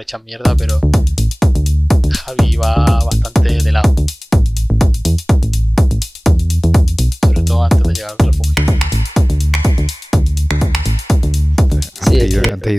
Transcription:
0.45 0.78 D2 medium
0.45 kick loud
0.45 closed hi-hat medium
0.58 closed hi-hat soft
0.69 open hi-hat loud
0.83 1.14 D2 medium
0.94 kick loud
0.94 closed hi-hat medium
1.07 closed hi-hat soft
1.18 1.28 A1 medium
1.18 open hi-hat loud
1.31 closed hi-hat soft
1.42 kick loud
1.42 closed hi-hat medium
1.55 1.86 D2 medium
1.55 closed hi-hat soft
1.66 open hi-hat loud
1.90 kick loud
1.90 closed hi-hat medium
2.04 2.12 D2 loud
2.04 closed hi-hat soft
2.15 open hi-hat loud
2.28 closed hi-hat soft
2.39 2.72 D2 medium
2.39 kick loud
2.39 closed hi-hat medium
2.52 closed hi-hat soft
2.63 open hi-hat loud
2.76 3.08 D2 loud
2.87 kick loud
2.87 closed hi-hat medium
3.01 closed hi-hat soft
3.11 3.22 A1 medium
3.11 open hi-hat loud
3.25 closed hi-hat soft
3.36 kick loud
3.36 closed hi-hat medium
3.49 3.80 D2 medium
3.49 closed hi-hat soft
3.60 open hi-hat loud
3.84 kick loud
3.84 closed hi-hat medium
3.97 4.06 D2 loud
3.97 closed hi-hat soft
4.08 open hi-hat loud
4.22 closed hi-hat soft
4.32 4.65 A1 loud
4.32 kick loud
4.32 closed hi-hat medium
4.46 closed hi-hat soft
4.57 open hi-hat loud
4.70 5.01 A1 medium
4.81 kick loud
4.81 closed hi-hat medium
4.94 closed hi-hat soft
5.05 5.15 E2 medium
5.05 open hi-hat loud
5.18 closed hi-hat soft
5.29 kick loud
5.29 closed hi-hat medium
5.43 5.74 A1 medium
5.43 closed hi-hat soft
5.53 open hi-hat loud
5.78 kick loud
5.78 closed hi-hat medium
5.91 5.99 A1 loud
5.91 closed hi-hat soft
6.02 open hi-hat loud
6.15 closed hi-hat soft
6.26 6.59 E2 loud
6.26 kick loud
6.26 closed hi-hat medium
6.39 closed hi-hat soft
6.50 open hi-hat loud
6.64 6.95 E2 medium
6.64 closed hi-hat soft
6.74 kick loud
6.74 closed hi-hat medium
6.88 closed hi-hat soft
6.98 7.09 B1 medium
6.98 open hi-hat loud
7.12 closed hi-hat soft
7.23 kick loud
7.23 closed hi-hat medium
7.36 7.67 E2 medium
7.36 closed hi-hat soft
7.47 open hi-hat loud
7.71 kick loud
7.71 closed hi-hat medium
7.85 7.93 E2 medium
7.85 closed hi-hat soft
7.95 open hi-hat loud
8.09 closed hi-hat soft
8.20 8.52 D2 loud
8.20 kick loud
8.20 closed hi-hat medium
8.33 closed hi-hat soft
8.44 open hi-hat medium
8.57 8.88 D2 medium
8.57 finger snap medium
8.68 kick loud
8.68 closed hi-hat medium
8.81 finger snap medium
8.81 closed hi-hat soft
8.92 9.02 A1 medium
8.92 open hi-hat loud
9.06 closed hi-hat soft
9.16 kick loud
9.16 closed hi-hat medium
9.30 9.61 D2 medium
9.30 closed hi-hat soft
9.40 open hi-hat loud
9.54 finger snap medium
9.65 kick loud
9.65 closed hi-hat medium
9.78 9.86 D2 loud
9.78 closed hi-hat soft
9.89 open hi-hat loud
10.02 closed hi-hat soft
10.13 10.46 D2 medium
10.13 kick loud
10.13 closed hi-hat medium
10.26 closed hi-hat soft
10.37 open hi-hat medium
10.51 10.82 D2 medium
10.51 finger snap medium
10.61 kick loud
10.61 closed hi-hat medium
10.75 finger snap medium
10.75 closed hi-hat medium
10.86 10.96 A1 medium
10.86 open hi-hat loud
10.99 closed hi-hat soft
11.10 kick loud
11.10 closed hi-hat medium
11.23 11.54 D2 medium
11.23 closed hi-hat soft
11.34 open hi-hat loud
11.58 kick loud
11.58 closed hi-hat medium
11.72 11.80 D2 loud
11.72 closed hi-hat soft
11.82 open hi-hat loud
11.96 closed hi-hat soft
12.07 12.39 A1 medium
12.07 kick loud
12.07 closed hi-hat medium
12.20 closed hi-hat soft
12.31 open hi-hat loud
12.44 12.49 A1 medium
12.44 finger snap medium

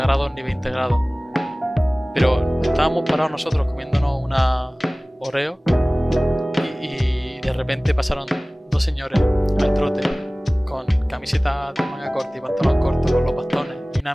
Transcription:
0.00 2.23 B2 medium
0.00 2.19 B3 medium
0.00 2.23 D4 medium
0.00 2.23 D#4 medium
0.00 2.23 A#4 medium
0.00 2.23 C#5 medium
0.04 kick medium
0.48 0.84 F#2 medium
0.90 1.31 A#5 medium
0.90 kick medium
1.34 1.60 G#5 medium
1.34 snare loud
1.61 1.76 F5 medium
1.77 2.18 D#5 medium
1.77 kick medium
2.17 2.58 E3 medium
2.17 2.59 B3 medium
2.17 2.60 F#4 medium
2.17 kick loud
2.17 closed hi-hat medium
2.21 2.82 E1 loud
2.21 2.60 G#4 medium
2.21 2.61 D#5 medium
2.61 4.17 E3 medium
2.61 4.18 B3 medium
2.61 4.19 F#4 medium
2.61 closed hi-hat soft
2.61 shaker soft
2.66 2.73 G4 medium
2.66 4.21 E5 medium
2.72 4.23 G#4 medium
3.07 snare loud
3.07 closed hi-hat medium
3.50 kick medium
3.50 shaker soft
3.93 4.31 B1 medium
3.93 kick medium
3.93 closed hi-hat medium
4.38 kick medium
4.38 closed hi-hat soft
4.38 shaker soft
4.80 snare loud
4.80 closed hi-hat medium
5.24 shaker soft
5.66 6.30 E1 loud
5.66 6.06 E3 medium
5.66 6.07 B3 medium
5.66 6.08 F#4 medium
5.66 kick loud
5.66 closed hi-hat medium
5.71 6.09 G#4 medium
5.71 6.10 D#5 medium
6.10 7.65 E3 medium
6.10 7.66 B3 medium
6.10 7.67 F#4 medium
6.10 closed hi-hat soft
6.10 shaker soft
6.14 6.21 G4 medium
6.14 7.69 D#5 medium
6.21 7.71 G#4 medium
6.54 snare loud
6.54 closed hi-hat medium
6.98 kick medium
6.98 shaker soft
7.43 7.80 B1 medium
7.43 closed hi-hat medium
7.86 kick medium
7.86 closed hi-hat soft
7.86 shaker soft
8.28 snare loud
8.28 closed hi-hat medium
8.72 kick medium
8.72 shaker soft
9.14 9.77 G1 loud
9.14 9.54 G3 medium
9.14 9.55 D4 medium
9.14 9.56 F#4 medium
9.14 kick loud
9.14 closed hi-hat medium
9.18 9.56 A4 medium
9.18 9.57 B4 medium
9.57 11.13 G3 medium
9.57 11.14 D4 medium
9.57 11.15 F#4 medium
9.57 closed hi-hat soft
9.57 shaker soft
9.62 11.15 A4 medium
9.62 11.16 D5 medium
10.02 snare loud
10.02 closed hi-hat medium
10.46 kick medium
10.46 shaker soft
10.89 11.27 D2 medium
10.89 kick medium
10.89 closed hi-hat medium
11.33 kick medium
11.33 closed hi-hat soft
11.33 shaker soft
11.76 12.03 G5 medium
11.76 12.04 B5 medium
11.76 snare loud
11.76 closed hi-hat medium
12.05 12.47 E5 medium
12.05 12.46 G5 medium
12.20 shaker soft
12.48 12.90 B4 medium
12.48 12.90 D5 medium
12.61 13.01 E3 medium
12.61 13.02 E4 medium
12.61 13.03 F#4 medium
12.61 kick loud
12.61 closed hi-hat medium
12.65 13.25 E1 loud
12.65 13.04 G#4 medium
12.65 13.05 D#5 medium
13.05 14.01 E3 medium
13.05 14.01 E4 medium
13.05 14.01 F#4 medium
13.05 closed hi-hat soft
13.05 shaker soft
13.09 14.01 G#4 medium
13.09 14.01 B4 medium
13.50 snare loud
13.50 closed hi-hat medium
13.94 kick medium
13.94 shaker soft

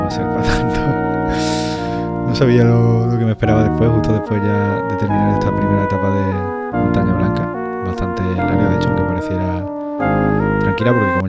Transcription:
0.00 0.10 B3 medium
0.00 0.13 G#5 soft
0.09 1.74 A#1 medium
0.09 0.84 A#3 medium
0.09 1.79 D#4 soft
0.09 2.98 A#4 medium
0.09 1.77 F#5 soft
0.94 1.37 C#4 soft
1.35 1.77 D#4 soft
1.77 3.09 A#1 soft
1.77 3.12 D4 soft
1.77 2.59 F4 medium
1.77 3.09 F5 soft
2.61 3.27 F#4 medium
3.44 4.13 D#2 medium
3.44 4.28 D#4 medium
3.44 3.74 D#4 soft
3.44 3.87 F#4 medium
3.44 3.75 F#5 soft
3.86 4.26 G#4 medium
4.26 4.69 A#3 soft
4.26 5.08 A#4 medium
4.67 5.10 C#4 medium
5.08 5.77 G#1 medium
5.08 5.49 B3 soft
5.08 5.39 D#4 soft
5.08 6.34 B4 medium
5.08 5.39 G#5 medium
5.49 5.90 D#4 medium
5.91 6.31 C#4 medium
6.32 6.72 B3 medium
6.32 6.72 G#4 medium
6.72 7.41 A#1 medium
6.72 7.13 A#3 medium
6.72 7.03 D4 medium
6.72 7.56 F4 medium
6.72 7.03 F5 medium
7.14 7.56 D4 medium
7.54 8.39 A#3 medium
7.54 7.96 F#4 medium
7.96 8.37 F4 medium
8.37 9.05 F1 medium
8.37 8.68 D4 medium
8.37 9.21 D4 medium
8.37 9.57 A#4 medium
8.37 8.68 F5 medium
9.19 9.61 D#4 medium
9.60 10.53 D4 medium
9.99 10.67 G#1 medium
9.99 10.29 C4 medium
9.99 10.41 G#4 medium
9.99 10.30 F5 medium
10.40 10.79 A#4 medium
10.80 11.20 C4 medium
10.80 11.20 C5 loud

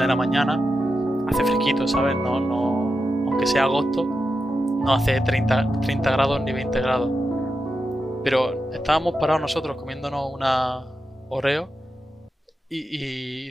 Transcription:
0.00 1.92 B1 soft
0.00 0.39 C#4 soft
0.00 1.32 D#5 medium
0.00 1.36 D#6 medium
0.23 0.68 A3 soft
0.51 0.96 C#4 soft
0.79 1.25 F#4 soft
1.07 1.53 C#4 soft
1.33 1.83 A3 soft
1.33 1.91 B4 medium
1.33 1.94 B5 medium
1.65 2.14 C#4 soft
1.94 2.47 F#2 soft
1.94 3.27 C#5 medium
1.94 3.30 C#6 medium
2.27 2.81 C#4 soft
2.63 3.18 A3 soft
2.98 3.55 C#4 soft
3.31 3.93 F#4 soft
3.31 4.78 B4 soft
3.31 4.81 B5 medium
3.70 4.32 C#4 soft
4.10 4.69 A3 soft
4.49 4.83 C#4 soft
4.81 8.94 A1 soft
4.81 8.91 A5 soft
5.10 9.20 E2 soft
5.38 9.48 A2 soft
5.68 9.78 C#3 soft
5.98 10.09 E3 soft
6.30 10.41 A3 soft
6.64 10.75 B3 soft
6.96 11.07 C#4 soft
7.31 11.41 E4 soft
7.65 11.55 F#4 soft
8.00 11.55 A4 soft
8.37 11.55 B4 soft
8.75 11.55 C#5 soft
9.14 11.55 E5 soft

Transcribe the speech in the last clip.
de la mañana, hace fresquito, ¿sabes? No, no, aunque sea agosto, no hace 30, 30 grados ni 20 grados. Pero estábamos parados nosotros comiéndonos una Oreo y,